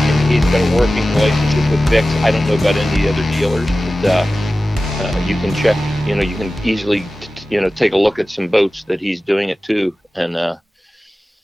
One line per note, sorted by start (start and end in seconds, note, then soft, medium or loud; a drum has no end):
0.00 0.39 D1 loud
0.00 0.42 D2 loud
0.42 0.76 F1 loud
0.42 0.78 F2 loud
0.42 kick loud
0.42 open hi-hat medium
0.78 1.12 G#1 medium
0.78 1.15 G#2 loud
0.78 kick loud
1.14 1.84 D1 loud
1.14 1.87 D2 loud
1.14 snare loud
1.14 open hi-hat medium
1.86 2.56 D#1 loud
1.86 2.59 D#2 loud
1.86 kick loud
1.86 open hi-hat medium
2.44 snare soft
2.59 2.93 D1 loud
2.59 2.95 D2 loud
2.59 snare loud
2.59 open hi-hat medium
2.96 3.64 D#1 loud
2.96 3.68 D#2 loud
2.96 kick loud
3.32 open hi-hat medium
3.68 4.02 F1 medium
3.68 4.03 F2 loud
3.68 kick loud
4.04 4.73 G#1 loud
4.04 4.76 G#2 loud
4.04 snare loud
4.04 open hi-hat medium
4.76 5.10 D1 loud
4.76 5.12 D2 loud
4.76 kick loud
4.76 crash loud
5.12 5.47 F1 loud
5.12 5.48 F2 loud
5.12 kick loud
5.49 6.17 D1 medium
5.49 6.21 D2 loud
5.49 snare loud
5.49 open hi-hat medium
6.21 6.55 F1 loud
6.21 6.57 F2 loud
6.21 kick loud
6.21 open hi-hat medium
6.57 6.91 G#1 medium
6.57 6.94 G#2 loud
6.57 kick loud
6.93 7.62 D1 loud
6.93 7.65 D2 loud
6.93 snare loud
6.93 open hi-hat medium
7.65 8.34 D#1 loud
7.65 8.37 D#2 loud
7.65 kick loud
7.65 open hi-hat medium
8.37 8.71 D1 loud
8.37 8.73 D2 loud
8.37 snare loud
8.37 open hi-hat medium
8.74 9.08 D#1 loud
8.74 9.10 D#2 loud
8.74 kick loud
9.10 9.79 G1 loud
9.10 9.81 G2 loud
9.10 high tom medium
9.49 snare medium
9.81 10.16 D1 loud
9.81 10.17 D2 loud
9.81 kick loud
10.00 kick medium
10.18 10.52 G#1 loud
10.18 10.54 G#2 loud
10.18 floor tom loud
10.37 floor tom loud